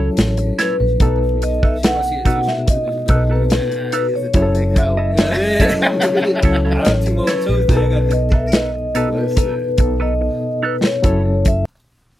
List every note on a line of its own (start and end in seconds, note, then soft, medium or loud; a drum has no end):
0.00 1.02 F#3 medium
0.00 1.02 C#4 medium
0.00 1.02 E4 medium
0.00 1.02 G#4 medium
0.00 1.02 A4 medium
0.00 0.64 C#5 medium
0.17 0.50 A1 medium
0.17 muted clean electric guitar stroke soft
0.17 snare medium
0.17 closed hi-hat medium
0.37 muted clean electric guitar stroke soft
0.37 closed hi-hat soft
0.59 0.75 E4 medium
0.59 0.76 A4 medium
0.59 0.79 B4 medium
0.59 0.76 C#5 medium
0.59 snare soft
0.59 closed hi-hat medium
0.80 0.96 A#1 medium
0.80 1.44 B4 medium
0.80 muted clean electric guitar stroke soft
1.00 2.43 B1 loud
1.00 2.02 B2 medium
1.00 2.03 B3 medium
1.00 1.17 D#4 medium
1.00 2.03 D#4 medium
1.00 1.18 A4 medium
1.00 2.03 A4 medium
1.00 1.18 B4 medium
1.00 kick loud
1.00 closed hi-hat medium
1.21 muted clean electric guitar stroke soft
1.42 1.64 D#5 medium
1.42 muted clean electric guitar stroke soft
1.42 closed hi-hat medium
1.63 1.77 D#4 soft
1.63 1.77 A4 soft
1.63 1.76 B4 soft
1.63 1.86 E5 medium
1.63 kick medium
1.83 2.00 D#4 medium
1.83 2.01 A4 medium
1.83 2.01 B4 medium
1.83 2.49 F#5 medium
1.83 snare loud
1.83 closed hi-hat medium
2.05 muted clean electric guitar stroke soft
2.25 2.93 B2 medium
2.25 2.94 B3 medium
2.25 2.39 D#4 soft
2.25 2.94 D#4 medium
2.25 2.95 F#4 medium
2.25 2.39 A4 soft
2.25 2.39 B4 medium
2.25 kick medium
2.25 closed hi-hat soft
2.46 2.69 E5 medium
2.46 muted clean electric guitar stroke soft
2.46 snare soft
2.67 3.27 D#5 medium
2.67 muted clean electric guitar stroke soft
2.67 kick medium
2.67 closed hi-hat medium
2.88 muted clean electric guitar stroke soft
3.08 3.58 B1 medium
3.08 4.11 B2 medium
3.08 4.11 B3 medium
3.08 3.22 D#4 medium
3.08 4.11 D#4 medium
3.08 3.23 A4 soft
3.08 4.12 A4 medium
3.08 3.23 B4 medium
3.08 kick medium
3.08 closed hi-hat medium
3.30 3.44 D#4 soft
3.30 3.44 A4 medium
3.30 3.43 B4 medium
3.30 3.90 B4 medium
3.50 muted clean electric guitar stroke soft
3.50 snare medium
3.50 closed hi-hat medium
3.71 closed hi-hat soft
3.92 4.06 D#4 soft
3.92 4.06 A4 soft
3.92 4.15 B4 medium
3.92 4.07 B4 medium
3.92 closed hi-hat medium
4.14 4.74 C#5 medium
4.14 muted clean electric guitar stroke soft
4.34 5.77 F#1 loud
4.34 5.36 F#3 medium
4.34 5.37 C#4 medium
4.34 4.51 E4 medium
4.34 5.37 E4 medium
4.34 4.42 G#4 medium
4.34 4.52 A4 medium
4.34 4.52 C#5 medium
4.34 kick loud
4.34 closed hi-hat medium
4.42 5.41 A4 medium
4.55 muted clean electric guitar stroke soft
4.55 closed hi-hat soft
4.76 5.63 E5 medium
4.76 muted clean electric guitar stroke soft
4.76 kick medium
4.76 closed hi-hat medium
4.97 5.11 E4 soft
4.97 5.11 A4 soft
4.97 5.10 D#5 medium
5.17 5.35 E4 medium
5.17 5.36 A4 medium
5.17 5.36 C#5 medium
5.17 snare loud
5.17 closed hi-hat medium
5.40 muted clean electric guitar stroke soft
5.59 6.28 F#3 medium
5.59 6.28 C#4 medium
5.59 5.73 E4 soft
5.59 6.29 E4 medium
5.59 5.74 A4 soft
5.59 6.29 A4 medium
5.59 5.74 C#5 soft
5.59 5.83 D#5 medium
5.59 kick medium
5.59 closed hi-hat medium
5.81 7.32 C#5 medium
5.81 muted clean electric guitar stroke soft
6.02 muted clean electric guitar stroke soft
6.02 closed hi-hat medium
6.23 muted clean electric guitar stroke soft
6.42 6.77 C#2 medium
6.42 7.46 F#3 medium
6.42 7.46 C#4 medium
6.42 6.57 E4 medium
6.42 7.46 E4 medium
6.42 6.57 A4 medium
6.42 7.47 A4 medium
6.42 6.58 C#5 medium
6.42 kick medium
6.42 closed hi-hat medium
6.65 6.79 E4 soft
6.65 6.78 A4 soft
6.65 6.78 C#5 soft
6.85 7.19 A1 medium
6.85 muted clean electric guitar stroke soft
6.85 snare medium
6.85 closed hi-hat medium
7.06 muted clean electric guitar stroke soft
7.06 closed hi-hat soft
7.27 7.44 E4 medium
7.27 7.44 A4 medium
7.27 7.49 B4 medium
7.27 7.45 C#5 medium
7.27 snare soft
7.27 closed hi-hat medium
7.48 7.65 A#1 medium
7.48 8.14 B4 medium
7.48 muted clean electric guitar stroke soft
7.68 9.12 B1 loud
7.68 8.71 B2 medium
7.68 8.71 B3 medium
7.68 7.86 D#4 medium
7.68 8.72 D#4 medium
7.68 7.77 G#4 medium
7.68 7.86 A4 medium
7.68 7.87 B4 medium
7.68 kick loud
7.68 closed hi-hat medium
7.77 8.75 A4 medium
7.90 muted clean electric guitar stroke soft
8.11 8.34 D#5 medium
8.11 muted clean electric guitar stroke soft
8.11 closed hi-hat medium
8.32 8.46 D#4 soft
8.32 8.46 A4 soft
8.32 8.45 B4 soft
8.32 8.55 E5 medium
8.32 kick medium
8.52 8.70 D#4 medium
8.52 8.70 A4 medium
8.52 8.70 B4 medium
8.52 9.18 D#5 medium
8.52 snare loud
8.52 closed hi-hat medium
8.74 muted clean electric guitar stroke soft
8.95 9.63 B2 medium
8.95 9.63 B3 medium
8.95 9.08 D#4 medium
8.95 9.63 D#4 medium
8.95 9.08 A4 medium
8.95 9.64 A4 medium
8.95 9.09 B4 medium
8.95 closed hi-hat medium
9.16 9.38 B4 medium
9.16 muted clean electric guitar stroke soft
9.37 9.53 D#4 medium
9.37 9.54 A4 medium
9.37 9.54 B4 medium
9.37 10.02 B4 medium
9.37 kick medium
9.37 closed hi-hat medium
9.78 10.28 B1 medium
9.78 10.80 B2 medium
9.78 10.81 B3 medium
9.78 10.81 D#4 medium
9.78 10.82 A4 medium
9.78 muted clean electric guitar stroke soft
9.78 kick medium
9.78 closed hi-hat medium
10.00 10.13 D#4 soft
10.00 10.13 A4 soft
10.00 10.13 B4 medium
10.00 10.59 D#5 medium
10.21 muted clean electric guitar stroke soft
10.63 10.75 D#4 soft
10.63 10.76 A4 medium
10.63 10.76 B4 medium
10.63 10.85 B4 medium
10.84 11.43 C#5 medium
10.84 muted clean electric guitar stroke soft
10.84 snare medium
11.02 11.65 F#1 medium
11.02 11.65 F#3 medium
11.02 11.65 C#4 medium
11.02 11.65 E4 medium
11.02 11.21 E4 medium
11.02 11.65 A4 medium
11.02 11.21 A4 medium
11.02 11.22 C#5 medium
11.02 kick loud
11.02 closed hi-hat medium
11.25 muted clean electric guitar stroke soft
11.45 11.65 E5 medium
11.45 muted clean electric guitar stroke soft
11.45 kick medium
11.45 closed hi-hat medium